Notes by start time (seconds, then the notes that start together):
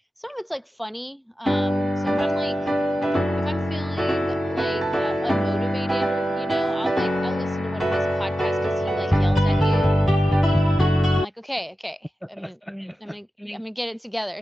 1.46 G1 G2 D4 G4 B4 D5
2.06 D4 G4 B4 D5
2.17 D4 G4 B4 E5
2.66 D4 G4 B4 D5
3.02 D4 G4 B4 E5
3.14 F#1 F#2 E4 F#4 A4 D5
3.97 E4 F#4 A4 D5
4.08 E4 F#4 A4 D5
4.57 E4 F#4 A4 B4
4.81 A5
4.93 E4 F#4 A4 D5
5.29 G1 G2 E4 G4 B4 D5
5.89 E4 G4 B4 E5
6.01 E4 G4 B4 D5
6.49 E4 G4 B4 E5
6.84 E4 G4 B4 D5
6.97 F#1 F#2 F#4 A4 B4 D5
7.80 F#4 A4 B4 E5
7.92 F#4 A4 B4 D5
8.39 F#4 A4 B4 D5
8.64 A4 D5 E5
8.87 B4 F#5
9.11 G1 G2 D4 G4 B4 D5
9.36 G1 B4
9.48 D4 G4 B4 E5
9.60 G1 A4
9.72 D4 G4 B4 D5
9.83 G1 D4 G4 B4 E5
10.08 G1 G4
10.31 G1 D4 G4 B4 D5
10.43 E4
10.55 G1
10.78 F#1 D4 E4 F#4 A4
11.04 F#4